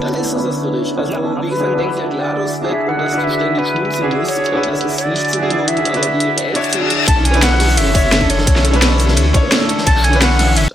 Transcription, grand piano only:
Already playing: B3 C#4 D4 E4 A4
0.17 B3 C#4 D4 E4 A4
0.34 B3 C#4 D4 E4
0.39 B4
0.96 B3 C#4 D4 E4 C#5
1.22 B3 C#4 D4 E4 A4
1.57 D4 E4 F#4 G#4
1.73 D4 E4 F#4
1.78 B4
2.62 D4 E4 F#4 G#4
2.70 D4 E4 F#4 G#4
2.96 D4 E4 F#4 G#4
3.13 D4 E4 F#4
3.18 B4
4.01 D4 E4 F#4 G#4
4.10 D4 E4 F#4 G#4
4.36 D4 E4 F#4 G#4
4.52 D4 E4 F#4
4.57 B4
5.40 D4 E4 F#4 G#4
5.49 D4 E4 F#4 G#4
5.76 D4 E4 F#4 G#4
5.92 D4 E4 F#4
5.96 B4
6.54 D4 E4 F#4 C#5
6.80 D4 E4 F#4 G#4
7.16 C#4 D4 E4 A4
7.32 C#4 D4 E4
7.37 B4
7.94 C#4 D4 E4 C#5
8.20 C#4 D4 E4 A4
8.55 C#4 D4 E4 A4
8.71 C#4 D4 E4
8.76 B4
9.33 C#4 D4 E4 C#5
9.60 C#4 D4 E4 A4
9.94 C#4 D4 E4 A4
10.11 C#4 D4 E4
10.16 B4

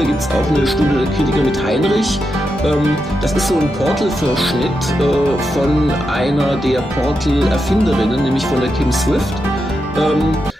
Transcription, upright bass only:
0.05 C2
0.56 G1
1.06 G1
1.57 D2
2.08 G1
2.59 D2
3.10 G1
3.60 D2
4.11 F1
4.62 C2
5.13 F1
5.64 B1
5.89 A1
6.14 G1
6.65 A1
6.90 B1
7.16 C2
7.66 G1
8.17 F2
8.68 C2
9.19 G2
9.69 D2
10.20 G1

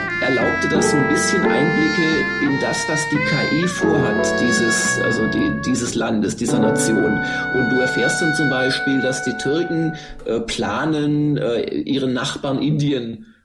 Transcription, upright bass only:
Already playing: A1
0.41 F1
0.75 G1
1.77 D2
2.12 C2
2.46 A1
3.14 E1
3.82 F#1
4.51 A1
4.85 B1
5.19 C#2
5.87 A1
6.55 B1

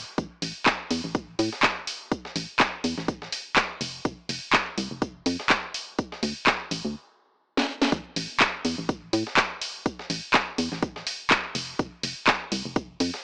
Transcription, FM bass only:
0.18 A1
0.42 A1
0.91 E2
1.04 A1
1.39 A2
2.36 A1
2.84 E2
2.98 A1
3.81 F1
4.05 F1
4.29 F1
4.78 C2
4.91 F1
5.26 F2
6.23 D2
6.71 A1
6.85 D2
7.92 A1
8.16 A1
8.65 E2
8.78 A1
9.13 A2
10.10 A1
10.58 E2
10.72 A1
11.55 F1
11.79 F1
12.04 F1
12.52 C2
12.65 F1
13.00 F2

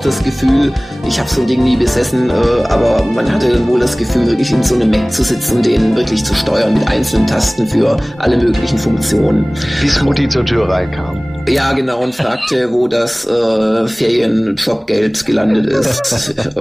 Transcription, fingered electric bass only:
0.07 G2
0.20 G1
0.48 A#1
1.04 D2
1.32 G2
1.60 G1
1.74 G1
1.88 F1
2.30 F2
2.43 F1
2.71 A1
3.26 D2
3.54 F2
3.81 D2
3.97 C2
4.10 D2
4.53 D3
4.66 D2
4.93 F2
5.49 A2
5.77 D3
6.05 D2
6.20 C2
6.32 D2
6.75 D3
6.88 D2
7.15 F2
7.71 A2
7.98 D3
8.26 C3
8.41 C2
8.54 D2

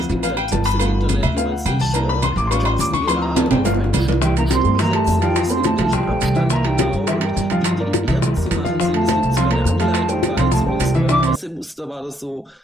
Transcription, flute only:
4.23 G5
4.37 A#5
4.52 C6
4.80 A#5
4.94 A5
5.21 G5
5.47 B5 C6
5.65 A5
5.94 G5
6.52 A#5
6.66 G5
7.08 E5
7.23 G5
8.80 F5
8.95 A5
9.38 C6
9.51 A#5
9.79 A5
10.09 G5
10.37 C6
10.52 A5
10.67 G5
11.11 D6
11.24 C6

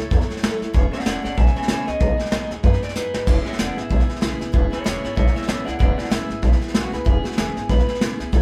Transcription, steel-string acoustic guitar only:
Already playing: C#5
0.00 A4
0.10 F#3 E4 A4 C#5
0.28 E4 A4 C#5
0.42 F#3 A3 E4 A4 C#5
0.60 E4 A4 C#5
0.73 C#3 E3 B3 C#4 G#4 C#5
0.91 B3 C#4 G#4 C#5
1.05 C#3 E3 B3 C#4 G#4 C#5
1.22 B3 C#4 G#4 C#5
1.35 B3 C#4 G#4 C#5
1.55 B3 C#4 G#4 C#5
1.68 C#3 E3 B3 C#4 G#4 C#5
1.86 B3 C#4 G#4 C#5
2.00 B3 D#4 F#4 G#4
2.18 D#4 F#4 G#4
2.31 B3 D#4 F#4 G#4
2.51 D#4 F#4 G#4
2.64 B3 D#4 F#4 G#4
2.82 D#4 F#4 G#4
2.94 B3 D#4 F#4 G#4
3.14 D#4 F#4 G#4
3.26 C#3 E3 B3 E4 G#4 B4
3.45 B3 E4 G#4 B4
3.58 C#3 E3 B3 E4 G#4 B4
3.76 B3 E4 G#4 B4
3.89 B3 E4 G#4 B4
4.08 B3 E4 G#4 B4
4.21 C#3 E3 B3 E4 G#4 B4
4.39 B3 E4 G#4 B4
4.52 C#3 E3 B3 E4 G#4 B4
4.70 B3 E4 G#4 B4
4.84 C#3 E3 B3 E4 G#4 B4
5.03 B3 E4 G#4 B4
5.15 B3 E4 G#4 B4
5.34 B3 E4 G#4 B4
5.47 C#3 E3 B3 E4 G#4 B4
5.65 B3 E4 G#4 B4
5.79 C#3 E3 B3 E4 G#4 B4
5.97 B3 E4 G#4 B4
6.10 C#3 E3 B3 E4 G#4 B4
6.29 B3 E4 G#4 B4
6.42 B3 E4 G#4 B4
6.61 B3 E4 G#4 B4
6.74 C#3 E3 B3 E4 G#4 B4
6.92 B3 E4 G#4 B4
7.05 C#3 E3 B3 E4 G#4 B4
7.23 B3 E4 G#4 B4
7.37 C#3 E3 B3 E4 G#4 B4
7.56 B3 E4 G#4 B4
7.69 B3 E4 G#4 B4
7.87 B3 E4 G#4 B4
8.01 C#3 E3 B3 E4 G#4 B4
8.19 B3 E4 G#4 B4
8.32 F#3 A3 E4 A4 C#5

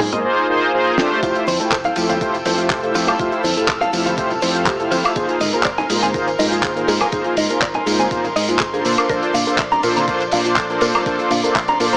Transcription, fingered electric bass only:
0.00 G#2
1.23 F1
1.47 F2
1.72 F1
1.97 F2
2.21 F1
2.46 F2
2.70 F1
2.95 F2
3.20 F1
3.44 F2
3.69 F1
3.93 F2
4.18 F1
4.43 F2
4.67 F1
4.91 F2
5.16 G#1
5.40 G#2
5.65 G#1
5.90 G#2
6.14 G#1
6.39 G#2
6.64 G#1
6.88 G#2
7.13 G#1
7.37 G#2
7.50 muted fingered electric bass stroke
7.62 G#1
7.86 G#2
8.11 G#1
8.36 G#2
8.60 G#1
8.85 A#2
9.10 A#1
9.34 A#2
9.59 A#1
9.83 A#2
10.08 A#1
10.32 A#2
10.57 A#1
10.81 A#2
11.06 A#1
11.31 A#2
11.43 muted fingered electric bass stroke
11.55 A#1
11.80 A#2

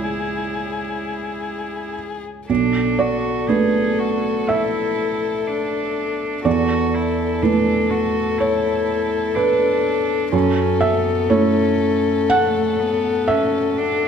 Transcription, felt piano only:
Already playing: C#2 G#3 E4 G#4 C#5 D5
2.50 B1
2.99 D5
3.48 A3 D4 B4
4.49 E5
6.45 E2 D5
7.43 A3 E4 B4
8.40 C#5
9.36 B4
10.32 F#2
10.81 E5
11.30 A3 E4 A4 C#5
12.30 F#5
13.28 E5

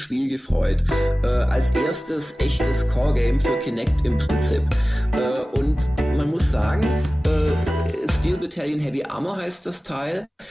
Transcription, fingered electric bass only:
0.50 E1
0.92 G1
1.34 B1
2.40 B1
2.61 A1
3.03 G1
3.87 D2
4.30 D2
4.72 A1
5.56 B1
5.99 C#2
6.40 D2
7.25 E2
7.67 E2
8.10 D2

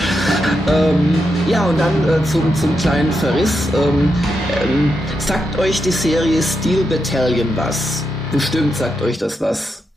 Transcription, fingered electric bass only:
Already playing: C1
0.67 F1
1.72 D#1
2.60 F1
2.84 F1
3.29 C1
3.99 A#1
4.23 C1

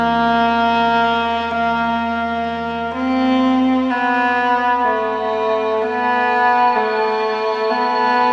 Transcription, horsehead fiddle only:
Already playing: A#3
2.94 C4
3.91 B3
4.79 B3
4.84 A3
5.82 B3
6.76 A3
7.70 B3

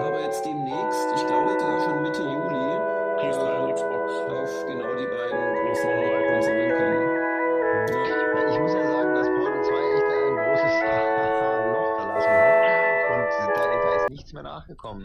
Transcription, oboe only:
Already playing: C5
0.71 B4
2.23 B4
3.80 B4
4.31 C5
4.83 D5
5.31 G#5
5.55 B5
5.77 G#5
6.02 B5
6.24 G#5
6.48 B5
6.70 G#5
6.93 B5
7.16 G#5
7.40 B5
7.63 G#5
7.87 B5
8.11 F#5
8.33 A5
8.56 B5
8.78 A5
9.01 F#5
9.23 A5
9.46 G#5
9.70 B5
9.92 G#5
10.14 B5
10.37 G#5
10.59 B5
10.82 A5
11.04 A5
11.26 A5
11.49 A5
11.72 A5
11.93 A5
12.15 A5
12.37 A5
12.59 A5
12.81 A5
13.04 A5
13.25 A5
13.49 G#5
13.71 B5
13.93 G#5

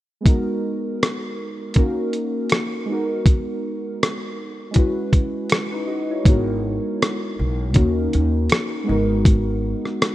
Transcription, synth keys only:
0.21 G#3 B3 D#4
0.26 F#4 A#4
1.75 A#3 C#4 D#4 F#4 A#4
2.86 G#3 B3 D#4
2.92 F#4 A#4
4.71 G#3 C#4 E4
4.76 F#4 B4
5.72 D#4 B4
5.87 F#4 D#5
6.11 E4 C#5
6.23 G#3 B3
6.27 D#4 F#4 A#4
7.73 A#3 C#4 D#4 F#4 A#4
8.84 G#3 B3 D#4
8.89 F#4 A#4

